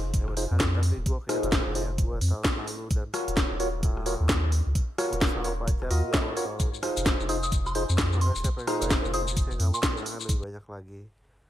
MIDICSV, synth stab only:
0, 0, Header, 1, 2, 480
1, 0, Start_track
1, 0, Tempo, 461538
1, 1103, Time_signature, 4, 2, 24, 8
1, 10854, End_track
2, 0, Start_track
2, 0, Title_t, "Synth stab"
2, 0, Program_c, 0, 62
2, 383, Note_on_c, 0, 63, 93
2, 383, Note_on_c, 0, 65, 84
2, 383, Note_on_c, 0, 68, 81
2, 383, Note_on_c, 0, 72, 101
2, 467, Note_off_c, 0, 65, 0
2, 467, Note_off_c, 0, 68, 0
2, 468, Note_off_c, 0, 63, 0
2, 468, Note_off_c, 0, 72, 0
2, 1343, Note_on_c, 0, 63, 96
2, 1343, Note_on_c, 0, 65, 87
2, 1343, Note_on_c, 0, 68, 91
2, 1343, Note_on_c, 0, 72, 104
2, 1801, Note_off_c, 0, 63, 0
2, 1801, Note_off_c, 0, 65, 0
2, 1801, Note_off_c, 0, 68, 0
2, 1801, Note_off_c, 0, 72, 0
2, 1823, Note_on_c, 0, 63, 78
2, 1823, Note_on_c, 0, 65, 70
2, 1823, Note_on_c, 0, 68, 73
2, 1823, Note_on_c, 0, 72, 89
2, 1907, Note_off_c, 0, 63, 0
2, 1907, Note_off_c, 0, 65, 0
2, 1907, Note_off_c, 0, 68, 0
2, 1907, Note_off_c, 0, 72, 0
2, 3263, Note_on_c, 0, 66, 70
2, 3263, Note_on_c, 0, 70, 70
2, 3264, Note_on_c, 0, 65, 79
2, 3264, Note_on_c, 0, 73, 86
2, 3721, Note_off_c, 0, 66, 0
2, 3721, Note_off_c, 0, 70, 0
2, 3722, Note_off_c, 0, 65, 0
2, 3722, Note_off_c, 0, 73, 0
2, 3743, Note_on_c, 0, 65, 96
2, 3743, Note_on_c, 0, 66, 84
2, 3743, Note_on_c, 0, 70, 89
2, 3743, Note_on_c, 0, 73, 109
2, 3827, Note_off_c, 0, 65, 0
2, 3828, Note_off_c, 0, 66, 0
2, 3828, Note_off_c, 0, 70, 0
2, 3828, Note_off_c, 0, 73, 0
2, 4223, Note_on_c, 0, 65, 94
2, 4223, Note_on_c, 0, 66, 87
2, 4223, Note_on_c, 0, 70, 86
2, 4223, Note_on_c, 0, 73, 101
2, 4307, Note_off_c, 0, 65, 0
2, 4307, Note_off_c, 0, 66, 0
2, 4307, Note_off_c, 0, 70, 0
2, 4307, Note_off_c, 0, 73, 0
2, 5183, Note_on_c, 0, 65, 98
2, 5183, Note_on_c, 0, 66, 89
2, 5183, Note_on_c, 0, 70, 84
2, 5183, Note_on_c, 0, 73, 106
2, 5641, Note_off_c, 0, 65, 0
2, 5641, Note_off_c, 0, 66, 0
2, 5641, Note_off_c, 0, 70, 0
2, 5641, Note_off_c, 0, 73, 0
2, 5663, Note_on_c, 0, 65, 77
2, 5663, Note_on_c, 0, 66, 69
2, 5663, Note_on_c, 0, 70, 70
2, 5663, Note_on_c, 0, 73, 82
2, 5747, Note_off_c, 0, 65, 0
2, 5747, Note_off_c, 0, 66, 0
2, 5747, Note_off_c, 0, 70, 0
2, 5747, Note_off_c, 0, 73, 0
2, 6142, Note_on_c, 0, 65, 72
2, 6142, Note_on_c, 0, 66, 66
2, 6142, Note_on_c, 0, 70, 69
2, 6142, Note_on_c, 0, 75, 80
2, 6601, Note_off_c, 0, 65, 0
2, 6601, Note_off_c, 0, 66, 0
2, 6601, Note_off_c, 0, 70, 0
2, 6601, Note_off_c, 0, 75, 0
2, 6621, Note_on_c, 0, 66, 84
2, 6622, Note_on_c, 0, 65, 93
2, 6622, Note_on_c, 0, 70, 85
2, 6622, Note_on_c, 0, 73, 106
2, 6707, Note_off_c, 0, 65, 0
2, 6707, Note_off_c, 0, 66, 0
2, 6707, Note_off_c, 0, 70, 0
2, 6707, Note_off_c, 0, 73, 0
2, 7101, Note_on_c, 0, 63, 81
2, 7101, Note_on_c, 0, 65, 71
2, 7101, Note_on_c, 0, 68, 74
2, 7101, Note_on_c, 0, 72, 84
2, 7560, Note_off_c, 0, 63, 0
2, 7560, Note_off_c, 0, 65, 0
2, 7560, Note_off_c, 0, 68, 0
2, 7560, Note_off_c, 0, 72, 0
2, 7581, Note_on_c, 0, 63, 98
2, 7582, Note_on_c, 0, 65, 92
2, 7582, Note_on_c, 0, 68, 86
2, 7582, Note_on_c, 0, 72, 108
2, 7666, Note_off_c, 0, 63, 0
2, 7667, Note_off_c, 0, 65, 0
2, 7667, Note_off_c, 0, 68, 0
2, 7667, Note_off_c, 0, 72, 0
2, 8061, Note_on_c, 0, 63, 94
2, 8061, Note_on_c, 0, 65, 85
2, 8061, Note_on_c, 0, 68, 86
2, 8062, Note_on_c, 0, 72, 105
2, 8146, Note_off_c, 0, 63, 0
2, 8146, Note_off_c, 0, 65, 0
2, 8147, Note_off_c, 0, 68, 0
2, 8147, Note_off_c, 0, 72, 0
2, 9022, Note_on_c, 0, 63, 97
2, 9022, Note_on_c, 0, 65, 86
2, 9022, Note_on_c, 0, 68, 85
2, 9022, Note_on_c, 0, 72, 102
2, 9481, Note_off_c, 0, 63, 0
2, 9481, Note_off_c, 0, 65, 0
2, 9481, Note_off_c, 0, 68, 0
2, 9481, Note_off_c, 0, 72, 0
2, 9501, Note_on_c, 0, 63, 76
2, 9501, Note_on_c, 0, 65, 71
2, 9501, Note_on_c, 0, 68, 72
2, 9501, Note_on_c, 0, 72, 86
2, 9586, Note_off_c, 0, 63, 0
2, 9587, Note_off_c, 0, 65, 0
2, 9587, Note_off_c, 0, 68, 0
2, 9587, Note_off_c, 0, 72, 0
2, 10854, End_track
0, 0, End_of_file